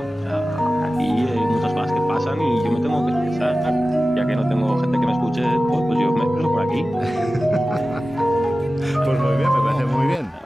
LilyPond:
<<
  \new Staff \with { instrumentName = "Marimba" } { \time 4/4 \key gis \dorian \tempo 4 = 118 cis''8 <dis' dis''>8 <ais' ais''>8 gis''16 fis''16 <gis' gis''>8 <ais' ais''>8 <fis' fis''>8 <ais' ais''>8 | <b' b''>8 <ais' ais''>8 <gis' gis''>8 <fis' fis''>8 <eis' eis''>8 dis''16 eis''16 <fis' fis''>8 <dis' dis''>8~ | <dis' dis''>8 <eis' eis''>8 <b' b''>8 ais''16 fis''16 <gis' gis''>8 <ais' ais''>8 <fis' fis''>8 <ais' ais''>8 | <b' b''>8 <ais' ais''>8 <gis' gis''>8 <fis' fis''>8 <eis' eis''>8 dis''16 fis''16 <gis' gis''>8 r8 |
\key ges \lydian <bes' bes''>8 <aes' aes''>4 <ees'' ees'''>8 <des'' des'''>8 <c'' c'''>4 <bes' bes''>8 | }
  \new Staff \with { instrumentName = "Marimba" } { \clef bass \time 4/4 \key gis \dorian \tuplet 3/2 { gis,8 fis8 dis8 b8 dis8 b8 gis,8 fis8 dis8 cis'8 dis8 cis'8 } | \tuplet 3/2 { gis,8 fis8 dis8 b8 dis8 b8 dis8 fis8 dis8 b8 dis8 b8 } | \tuplet 3/2 { cis8 eis8 b8 eis8 b8 eis8 b,8 dis8 b8 dis8 b8 dis8 } | \tuplet 3/2 { gis,8 dis8 gis8 ais8 gis8 ais8 ais,8 dis8 ais8 cis'8 ais8 cis'8 } |
\key ges \lydian \tuplet 3/2 { ges,8 bes8 des8 des'8 des8 des'8 des8 bes8 des8 des'8 des8 des'8 } | }
>>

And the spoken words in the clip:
O sea, aquí hay muchas cosas que pasan y yo me tengo que expresar. Ya que no tengo gente que me escuche, pues, pues yo me expreso por aquí. Pues muy bien, me parece No. muy bien.